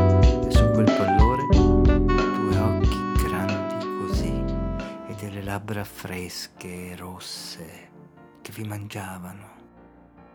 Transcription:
0.00 0.20 F#2 medium
0.00 0.83 B3 medium
0.00 1.48 B3 medium
0.00 1.50 D4 medium
0.00 0.85 E4 loud
0.00 1.51 F#4 medium
0.00 1.50 G4 medium
0.09 shaker soft
0.22 kick medium
0.22 closed hi-hat medium
0.22 shaker medium
0.42 muted upright bass stroke soft
0.42 shaker soft
0.54 0.85 A2 medium
0.54 0.86 D5 medium
0.54 kick medium
0.54 closed hi-hat medium
0.54 low conga medium
0.54 shaker soft
0.54 shaker medium
0.74 high conga medium
0.74 shaker soft
0.87 1.07 E5 medium
0.87 snare loud
0.87 closed hi-hat medium
0.87 shaker medium
1.07 1.20 G5 medium
1.07 shaker soft
1.19 1.51 B5 medium
1.19 kick medium
1.19 low conga medium
1.19 shaker medium
1.19 shaker soft
1.40 shaker soft
1.50 2.14 E1 medium
1.50 4.08 G3 medium
1.50 4.09 B3 medium
1.50 kick loud
1.50 closed hi-hat medium
1.55 4.11 D4 medium
1.55 4.12 F#4 medium
1.85 1.97 D4 medium
1.85 kick medium
1.85 shaker soft
2.09 2.55 F#4 loud
2.18 cross-stick medium
2.18 closed hi-hat medium
2.51 2.80 F#1 medium
2.51 2.79 E4 medium
2.51 closed hi-hat soft
2.51 shaker soft
2.80 2.88 G4 medium
2.80 kick medium
2.80 closed hi-hat medium
2.86 3.41 F#4 loud
3.15 kick medium
3.15 closed hi-hat medium
3.15 shaker soft
3.39 3.85 E4 medium
3.49 cross-stick loud
3.49 closed hi-hat medium
3.80 4.15 F#4 medium
3.80 cross-stick soft
3.80 shaker soft
4.10 4.75 F1 loud
4.10 6.69 G3 medium
4.10 6.70 A3 medium
4.10 kick loud
4.10 closed hi-hat medium
4.15 6.71 C4 medium
4.15 6.07 E4 medium
4.15 6.73 E4 medium
4.48 shaker soft
4.79 cross-stick loud
4.79 closed hi-hat medium
5.12 5.41 G1 medium
5.12 closed hi-hat soft
5.12 shaker soft
5.45 kick medium
5.65 muted upright bass stroke soft
5.77 6.38 A1 medium
6.42 6.72 B1 medium
6.42 snare medium
6.63 snare medium

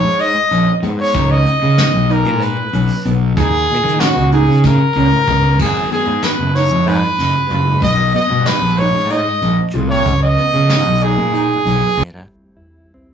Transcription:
0.00 0.32 G#2 medium
0.00 0.32 D#4 medium
0.00 0.22 C#5 medium
0.20 0.72 D#5 medium
0.20 closed hi-hat medium
0.51 0.65 A#1 medium
0.51 0.73 C#4 medium
0.51 closed hi-hat medium
0.83 1.11 G#2 medium
0.83 1.05 B3 medium
0.83 closed hi-hat medium
1.00 1.33 C#5 medium
1.14 1.43 C#2 medium
1.14 1.59 D#4 medium
1.14 kick loud
1.14 closed hi-hat medium
1.32 2.14 D#5 medium
1.46 closed hi-hat soft
1.62 1.76 C#3 medium
1.78 2.00 B3 medium
1.78 snare medium
1.78 closed hi-hat medium
1.93 2.22 B1 medium
2.10 2.54 D#4 medium
2.10 2.45 A#4 medium
2.10 closed hi-hat medium
2.25 2.54 A#2 medium
2.42 3.06 B4 medium
2.42 closed hi-hat medium
2.73 2.87 B1 medium
2.73 2.95 C#4 medium
2.73 closed hi-hat medium
3.05 3.34 B1 medium
3.05 3.27 B3 medium
3.05 closed hi-hat medium
3.37 3.65 D#2 medium
3.37 3.81 D#4 medium
3.37 4.01 G#4 medium
3.37 kick loud
3.37 closed hi-hat medium
3.69 closed hi-hat medium
3.84 3.98 D#3 medium
4.00 4.23 C#4 medium
4.00 4.32 F#4 medium
4.00 snare medium
4.00 closed hi-hat medium
4.16 4.45 C#2 medium
4.32 4.77 D#4 medium
4.32 4.62 G#4 medium
4.32 closed hi-hat medium
4.48 4.76 C#3 medium
4.63 5.57 A#4 medium
4.63 kick medium
4.63 snare soft
4.63 closed hi-hat medium
4.95 5.10 C#2 medium
4.95 5.18 C#4 medium
4.95 closed hi-hat medium
5.27 5.56 C#2 medium
5.27 5.50 B3 medium
5.27 kick medium
5.27 closed hi-hat medium
5.59 5.90 G#4 medium
5.59 kick medium
5.59 crash medium
5.91 6.14 B3 medium
5.91 6.26 G#4 medium
5.91 closed hi-hat soft
6.07 6.21 G#2 medium
6.22 6.46 B3 medium
6.22 6.57 B4 medium
6.22 snare medium
6.22 closed hi-hat medium
6.39 6.67 F#1 medium
6.55 6.77 D#4 medium
6.55 6.90 C#5 medium
6.55 snare soft
6.55 closed hi-hat soft
6.70 6.99 F2 medium
6.87 7.31 D#4 medium
6.87 7.82 B4 medium
6.87 closed hi-hat medium
7.18 7.33 F#1 medium
7.18 snare soft
7.18 closed hi-hat medium
7.50 7.79 F#1 medium
7.50 7.73 F4 medium
7.50 closed hi-hat medium
7.82 8.11 B1 medium
7.82 8.12 D#5 medium
7.82 kick medium
7.82 closed hi-hat medium
8.14 8.37 B3 medium
8.14 8.48 D#5 medium
8.14 closed hi-hat medium
8.30 8.44 B2 medium
8.46 8.69 B3 medium
8.46 8.80 B4 medium
8.46 snare medium
8.46 closed hi-hat medium
8.61 8.91 A#1 medium
8.78 9.01 D#4 medium
8.78 9.13 C#5 medium
8.78 closed hi-hat medium
8.93 9.22 G#2 medium
9.10 9.55 D#4 medium
9.10 9.63 D#5 medium
9.10 closed hi-hat medium
9.41 9.56 A#1 medium
9.41 closed hi-hat medium
9.74 10.03 C2 medium
9.74 9.96 F4 medium
9.74 closed hi-hat medium
9.91 10.20 C#5 medium
10.06 10.35 C#2 medium
10.06 kick medium
10.06 closed hi-hat medium
10.23 11.04 D#5 medium
10.38 10.60 B3 medium
10.38 closed hi-hat soft
10.54 10.68 C#3 medium
10.70 10.92 B3 medium
10.70 snare medium
10.70 closed hi-hat medium
10.85 11.14 B1 medium
11.02 11.24 D#4 medium
11.02 12.04 G#4 medium
11.02 closed hi-hat soft
11.18 11.46 A#2 medium
11.33 11.78 D#4 medium
11.33 closed hi-hat medium
11.65 11.80 B1 medium
11.65 closed hi-hat medium
11.97 12.04 C#2 medium
11.97 12.04 F4 medium
11.97 closed hi-hat medium

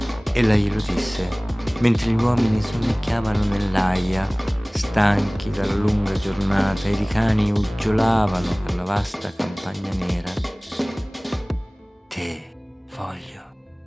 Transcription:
0.00 0.18 A1 medium
0.00 snare soft
0.00 tambourine soft
0.09 cross-stick medium
0.09 closed hi-hat medium
0.26 1.26 G1 loud
0.26 kick loud
0.26 cross-stick medium
0.26 closed hi-hat loud
0.44 cross-stick medium
0.44 closed hi-hat medium
0.54 kick loud
0.54 tambourine soft
0.71 cross-stick medium
0.79 closed hi-hat soft
0.79 tambourine soft
0.89 cross-stick medium
0.97 snare loud
0.97 closed hi-hat medium
1.15 cross-stick medium
1.15 tambourine medium
1.24 1.84 A1 medium
1.32 cross-stick medium
1.32 closed hi-hat medium
1.49 kick medium
1.49 closed hi-hat medium
1.59 cross-stick medium
1.67 kick loud
1.67 closed hi-hat loud
1.76 cross-stick medium
1.84 closed hi-hat medium
1.95 kick loud
1.95 tambourine soft
2.02 2.19 A#1 loud
2.02 cross-stick medium
2.02 closed hi-hat medium
2.19 3.07 G1 medium
2.19 cross-stick medium
2.19 closed hi-hat soft
2.22 closed hi-hat soft
2.25 closed hi-hat soft
2.37 snare loud
2.37 closed hi-hat medium
2.47 cross-stick medium
2.55 kick medium
2.64 cross-stick medium
2.72 closed hi-hat medium
2.82 snare soft
2.82 tambourine soft
2.84 snare soft
2.88 kick loud
2.88 cross-stick soft
2.88 snare soft
2.88 closed hi-hat medium
3.07 4.06 G1 loud
3.07 kick loud
3.07 cross-stick medium
3.07 closed hi-hat medium
3.25 closed hi-hat medium
3.35 kick loud
3.35 cross-stick medium
3.35 tambourine soft
3.42 closed hi-hat medium
3.52 cross-stick medium
3.60 closed hi-hat medium
3.60 tambourine soft
3.78 cross-stick medium
3.78 snare loud
3.78 closed hi-hat medium
3.95 cross-stick medium
3.95 tambourine medium
4.05 4.64 A1 medium
4.13 closed hi-hat medium
4.23 cross-stick medium
4.30 kick medium
4.30 closed hi-hat medium
4.39 cross-stick medium
4.47 kick loud
4.47 closed hi-hat medium
4.65 cross-stick soft
4.65 closed hi-hat medium
4.75 kick loud
4.75 tambourine soft
4.83 4.99 A#1 loud
4.83 cross-stick medium
4.83 closed hi-hat medium
5.00 5.55 G1 medium
5.00 closed hi-hat soft
5.10 cross-stick medium
5.17 snare loud
5.17 closed hi-hat medium
5.28 cross-stick medium
5.35 kick medium
5.53 5.72 F1 loud
5.53 cross-stick soft
5.53 closed hi-hat medium
5.63 snare soft
5.63 tambourine soft
5.70 5.87 G2 medium
5.70 kick loud
5.70 cross-stick medium
5.70 closed hi-hat medium
5.88 6.87 G1 loud
5.88 kick loud
5.88 cross-stick soft
5.88 closed hi-hat medium
6.06 cross-stick medium
6.06 closed hi-hat medium
6.15 kick loud
6.15 tambourine soft
6.24 closed hi-hat medium
6.33 cross-stick soft
6.41 closed hi-hat soft
6.41 tambourine soft
6.51 cross-stick medium
6.59 snare loud
6.59 closed hi-hat medium
6.76 cross-stick medium
6.76 tambourine medium
6.86 7.45 A1 medium
6.93 cross-stick medium
6.93 closed hi-hat medium
7.11 kick medium
7.11 closed hi-hat medium
7.21 cross-stick soft
7.29 kick loud
7.29 closed hi-hat medium
7.39 cross-stick medium
7.46 closed hi-hat medium
7.56 kick loud
7.56 tambourine soft
7.63 7.80 A#1 loud
7.63 cross-stick soft
7.63 closed hi-hat medium
7.80 8.68 G1 medium
7.80 cross-stick medium
7.80 closed hi-hat soft
7.98 snare loud
7.98 closed hi-hat medium
8.09 cross-stick medium
8.16 kick medium
8.27 cross-stick medium
8.35 closed hi-hat medium
8.38 closed hi-hat medium
8.40 snare soft
8.40 closed hi-hat soft
8.40 tambourine soft
8.45 closed hi-hat soft
8.46 closed hi-hat soft
8.50 closed hi-hat soft
8.51 kick loud
8.51 cross-stick medium
8.51 closed hi-hat medium
8.69 kick loud
8.69 cross-stick medium
8.69 closed hi-hat medium
8.86 closed hi-hat medium
8.96 kick loud
8.96 cross-stick medium
8.96 tambourine soft
9.04 closed hi-hat medium
9.08 closed hi-hat medium
9.10 cross-stick medium
9.10 closed hi-hat soft
9.21 closed hi-hat medium
9.21 tambourine soft
9.39 cross-stick medium
9.39 snare loud
9.39 closed hi-hat medium
9.57 cross-stick medium
9.57 tambourine medium
9.74 closed hi-hat medium
9.84 cross-stick medium
9.92 kick medium
9.92 closed hi-hat medium
10.02 cross-stick medium
10.09 kick loud
10.09 closed hi-hat medium
10.27 cross-stick medium
10.27 closed hi-hat medium
10.27 tambourine soft
10.36 kick loud
10.36 tambourine soft
10.44 cross-stick medium
10.44 closed hi-hat medium
10.61 closed hi-hat medium
10.61 tambourine soft
10.64 tambourine soft
10.67 tambourine soft
10.70 cross-stick medium
10.70 tambourine soft
10.72 tambourine soft
10.74 tambourine soft
10.77 snare loud
10.77 closed hi-hat medium
10.77 tambourine soft
10.89 cross-stick medium
10.97 kick medium
10.97 closed hi-hat soft
11.14 cross-stick medium
11.14 closed hi-hat medium
11.25 snare soft
11.25 tambourine soft
11.32 kick loud
11.32 cross-stick medium
11.32 closed hi-hat soft
11.50 kick loud

